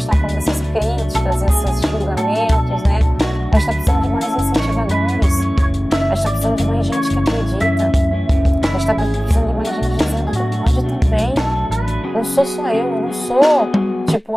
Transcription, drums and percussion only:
0.12 kick medium
0.12 closed hi-hat medium
0.29 closed hi-hat soft
0.46 snare medium
0.46 closed hi-hat medium
0.64 closed hi-hat soft
0.82 closed hi-hat medium
0.98 closed hi-hat medium
1.15 closed hi-hat medium
1.32 closed hi-hat soft
1.48 kick medium
1.48 closed hi-hat medium
1.67 closed hi-hat soft
1.82 snare medium
1.82 closed hi-hat medium
2.00 closed hi-hat soft
2.17 closed hi-hat medium
2.35 closed hi-hat soft
2.49 kick medium
2.49 closed hi-hat medium
2.85 kick medium
2.85 closed hi-hat medium
3.01 kick medium
3.01 closed hi-hat soft
3.19 snare loud
3.19 closed hi-hat medium
3.53 kick medium
3.53 closed hi-hat medium
3.71 closed hi-hat soft
3.87 kick loud
3.87 closed hi-hat medium
4.03 closed hi-hat soft
4.21 closed hi-hat medium
4.39 closed hi-hat soft
4.54 snare medium
4.54 closed hi-hat medium
4.72 closed hi-hat soft
4.89 closed hi-hat medium
5.08 closed hi-hat soft
5.22 kick medium
5.22 closed hi-hat medium
5.42 closed hi-hat soft
5.58 kick medium
5.58 closed hi-hat medium
5.74 closed hi-hat soft
5.91 snare loud
5.91 closed hi-hat medium
6.26 closed hi-hat medium
6.41 closed hi-hat soft
6.58 closed hi-hat medium
6.92 closed hi-hat medium
7.10 closed hi-hat soft
7.26 snare loud
7.26 closed hi-hat medium
7.60 closed hi-hat medium
7.79 closed hi-hat soft
7.94 kick medium
7.94 closed hi-hat loud
8.29 kick medium
8.29 closed hi-hat medium
8.45 kick medium
8.45 closed hi-hat soft
8.63 snare loud
8.63 closed hi-hat medium
8.98 open hi-hat soft
9.14 closed hi-hat soft
9.31 kick loud
9.31 closed hi-hat medium
9.65 closed hi-hat medium
9.83 closed hi-hat soft
9.99 snare loud
9.99 closed hi-hat medium
10.17 closed hi-hat soft
10.33 closed hi-hat medium
10.52 closed hi-hat soft
10.67 kick medium
10.67 closed hi-hat medium
11.02 kick medium
11.02 closed hi-hat medium
11.18 closed hi-hat soft
11.36 snare loud
11.36 closed hi-hat medium
11.72 closed hi-hat medium
11.88 closed hi-hat soft
13.42 snare medium
13.74 high tom medium
14.08 mid tom medium

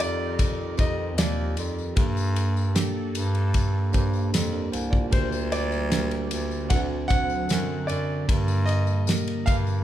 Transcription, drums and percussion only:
0.00 ride medium
0.39 kick medium
0.39 ride medium
0.39 tambourine medium
0.78 kick medium
0.78 ride medium
0.78 tambourine soft
1.18 snare loud
1.18 ride medium
1.18 tambourine medium
1.57 ride medium
1.57 tambourine medium
1.78 tambourine soft
1.97 kick loud
1.97 ride medium
2.17 tambourine soft
2.36 ride medium
2.36 tambourine soft
2.57 tambourine soft
2.76 snare loud
2.76 ride medium
2.76 tambourine medium
3.15 ride medium
3.15 tambourine medium
3.35 ride soft
3.54 kick medium
3.54 ride medium
3.54 tambourine soft
3.93 kick medium
3.93 ride medium
3.93 tambourine medium
4.13 tambourine soft
4.34 snare loud
4.34 ride medium
4.34 tambourine medium
4.73 ride medium
4.73 tambourine medium
4.93 kick medium
5.12 kick loud
5.12 ride medium
5.32 tambourine medium
5.52 ride medium
5.52 tambourine soft
5.72 tambourine soft
5.92 snare loud
5.92 ride medium
5.92 tambourine medium
6.11 ride soft
6.31 ride medium
6.31 tambourine medium
6.51 tambourine soft
6.70 kick medium
6.70 ride medium
6.70 tambourine medium
7.09 kick medium
7.09 ride medium
7.09 tambourine soft
7.30 tambourine soft
7.49 snare loud
7.49 ride medium
7.49 tambourine medium
7.88 ride medium
7.88 tambourine soft
8.29 kick loud
8.29 ride medium
8.48 tambourine soft
8.67 ride medium
8.67 tambourine soft
8.87 tambourine soft
9.07 snare loud
9.07 ride medium
9.07 tambourine medium
9.28 ride soft
9.46 kick medium
9.46 ride medium
9.46 tambourine medium
9.67 tambourine soft

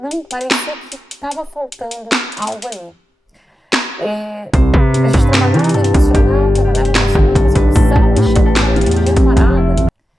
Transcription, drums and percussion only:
0.11 closed hi-hat medium
0.31 closed hi-hat medium
0.41 closed hi-hat soft
0.51 finger snap loud
0.51 snare loud
0.51 closed hi-hat medium
0.92 closed hi-hat medium
1.11 closed hi-hat medium
1.31 closed hi-hat medium
1.72 closed hi-hat medium
1.91 closed hi-hat medium
2.12 finger snap loud
2.12 snare loud
2.12 closed hi-hat medium
2.32 closed hi-hat soft
2.37 closed hi-hat medium
2.42 closed hi-hat medium
2.47 closed hi-hat medium
2.52 closed hi-hat soft
2.62 closed hi-hat medium
2.72 closed hi-hat medium
3.73 finger snap loud
3.73 snare loud
4.54 kick loud
4.54 closed hi-hat medium
4.74 kick medium
4.94 closed hi-hat medium
5.13 kick medium
5.13 closed hi-hat medium
5.34 finger snap loud
5.34 snare loud
5.34 closed hi-hat medium
5.54 closed hi-hat soft
5.59 closed hi-hat medium
5.64 closed hi-hat medium
5.69 closed hi-hat medium
5.74 closed hi-hat medium
5.84 closed hi-hat medium
5.94 kick medium
5.94 closed hi-hat medium
6.15 kick loud
6.15 closed hi-hat medium
6.55 closed hi-hat medium
6.75 closed hi-hat medium
6.85 closed hi-hat medium
6.95 finger snap loud
6.95 snare loud
6.95 closed hi-hat medium
7.15 kick loud
7.35 kick loud
7.35 closed hi-hat medium
7.55 kick medium
7.55 closed hi-hat medium
7.76 kick loud
7.76 closed hi-hat medium
7.96 kick medium
8.16 closed hi-hat medium
8.36 kick medium
8.36 closed hi-hat medium
8.56 finger snap loud
8.56 snare loud
8.56 closed hi-hat medium
8.76 closed hi-hat soft
8.81 closed hi-hat medium
8.86 closed hi-hat medium
8.91 closed hi-hat medium
8.96 closed hi-hat soft
9.06 closed hi-hat medium
9.16 kick medium
9.16 closed hi-hat medium
9.37 kick loud
9.37 closed hi-hat medium
9.78 closed hi-hat medium

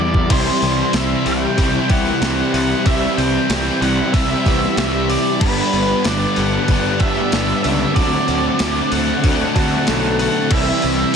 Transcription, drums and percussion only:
0.14 kick medium
0.30 kick loud
0.30 open hi-hat medium
0.30 crash loud
0.62 open hi-hat medium
0.93 snare loud
0.93 open hi-hat medium
0.93 tambourine loud
1.26 open hi-hat medium
1.58 kick medium
1.58 open hi-hat medium
1.90 kick medium
1.90 open hi-hat medium
2.07 snare soft
2.22 snare medium
2.22 open hi-hat medium
2.22 tambourine medium
2.54 open hi-hat medium
2.86 kick loud
2.86 open hi-hat medium
3.18 open hi-hat medium
3.50 snare loud
3.50 open hi-hat loud
3.50 tambourine medium
3.82 open hi-hat medium
4.14 kick medium
4.14 open hi-hat medium
4.46 kick medium
4.46 open hi-hat medium
4.63 snare soft
4.77 snare medium
4.77 open hi-hat medium
4.77 tambourine medium
5.10 open hi-hat medium
5.41 kick loud
5.41 crash loud
5.73 open hi-hat medium
6.04 snare loud
6.04 open hi-hat medium
6.04 tambourine medium
6.36 open hi-hat medium
6.68 kick medium
6.68 open hi-hat medium
7.00 kick loud
7.00 open hi-hat medium
7.17 snare soft
7.32 snare loud
7.32 open hi-hat medium
7.32 tambourine loud
7.64 open hi-hat medium
7.96 kick loud
7.96 open hi-hat medium
8.28 open hi-hat medium
8.59 snare loud
8.59 open hi-hat medium
8.59 tambourine loud
8.92 open hi-hat medium
9.24 kick medium
9.24 open hi-hat medium
9.56 kick medium
9.56 open hi-hat medium
9.72 snare soft
9.87 snare medium
9.87 open hi-hat medium
9.87 tambourine medium
10.19 open hi-hat medium
10.51 kick loud
10.51 crash loud
10.82 open hi-hat medium

